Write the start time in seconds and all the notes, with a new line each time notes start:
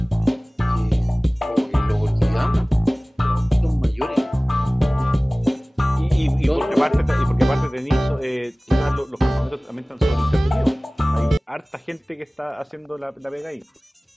0.11 A1, muted clean electric guitar stroke, closed hi-hat, shaker
0.26 muted clean electric guitar stroke, snare, closed hi-hat, shaker
0.44 shaker
0.59 A#1 C4 F4 A4 D5, closed hi-hat
0.76 muted clean electric guitar stroke, closed hi-hat, shaker
0.92 A#1, muted clean electric guitar stroke, kick, closed hi-hat, shaker
1.09 muted clean electric guitar stroke, shaker
1.24 kick, closed hi-hat, shaker
1.41 C4 F4 A4 D5, closed hi-hat, shaker
1.56 snare, closed hi-hat, shaker
1.74 C2 C4 F4 A4 D5, kick, closed hi-hat, shaker
1.89 G#1, muted clean electric guitar stroke, open hi-hat, shaker
2.06 A1, muted clean electric guitar stroke, closed hi-hat, shaker
2.21 A#1 B3 E4 G#4 C#5, kick, closed hi-hat, shaker
2.34 C4 F4 A4 D5
2.39 closed hi-hat, shaker
2.54 kick, closed hi-hat, shaker
2.71 A1, muted clean electric guitar stroke, kick, closed hi-hat, shaker
2.86 muted clean electric guitar stroke, snare, closed hi-hat, shaker
3.04 closed hi-hat, shaker
3.19 A#1 C4 F4 A4 D5, closed hi-hat
3.36 muted clean electric guitar stroke, closed hi-hat, shaker
3.51 A#1, muted clean electric guitar stroke, kick, closed hi-hat, shaker
3.69 muted clean electric guitar stroke, shaker
3.84 kick, closed hi-hat, shaker
4.01 C4 F4 A4 D5, closed hi-hat, shaker
4.16 C4 F4 A4 E5, snare, closed hi-hat, shaker
4.33 C2, muted clean electric guitar stroke, closed hi-hat, shaker
4.48 A#1 C4 F4 A4 D5, open hi-hat, shaker
4.66 B1, muted clean electric guitar stroke, closed hi-hat, shaker
4.81 C2 A#3 E4 A4 D5, kick, closed hi-hat, shaker
4.98 snare, closed hi-hat, shaker
5.14 kick, closed hi-hat, shaker
5.31 A#1, muted clean electric guitar stroke, closed hi-hat, shaker
5.45 muted clean electric guitar stroke, snare, closed hi-hat, shaker
5.63 closed hi-hat, shaker
5.78 C2 A#3 E4 A4 D5, closed hi-hat
5.96 muted clean electric guitar stroke, closed hi-hat, shaker
6.10 C2, muted clean electric guitar stroke, kick, closed hi-hat, shaker
6.27 muted clean electric guitar stroke, shaker
6.43 kick, closed hi-hat, shaker
6.60 A#3 E4 A4 D5, closed hi-hat, shaker
6.76 A#3 E4 A4 E5, snare, closed hi-hat, shaker
6.93 D2, muted clean electric guitar stroke, kick, shaker
7.08 A#1 A#3 E4 A4 D5, open hi-hat, shaker
7.25 B1, muted clean electric guitar stroke, closed hi-hat, shaker
7.41 C2 A#3 E4 G4 A4 D5, kick, snare, crash
7.90 C2 A#3 E4 G4 A4 D5, kick, snare
8.71 C2 A#3 E4 G4 A4 D5, kick, snare
9.20 C2 A#3 E4 G4 A4 D5, kick, snare, crash
10.01 D2 C4 F4 A4 D5, kick, crash, shaker
10.19 snare, shaker
10.34 G4, muted clean electric guitar stroke, kick, closed hi-hat, shaker
10.51 C2 C4 F4 A4 E5, closed hi-hat, shaker
10.66 muted clean electric guitar stroke, snare, closed hi-hat, shaker
10.84 muted clean electric guitar stroke, closed hi-hat, shaker
10.98 D2 C4 F4 A4 D5, closed hi-hat, shaker
11.16 C4 F4 A4 D5, closed hi-hat, shaker
11.31 D2 A4, kick, closed hi-hat, shaker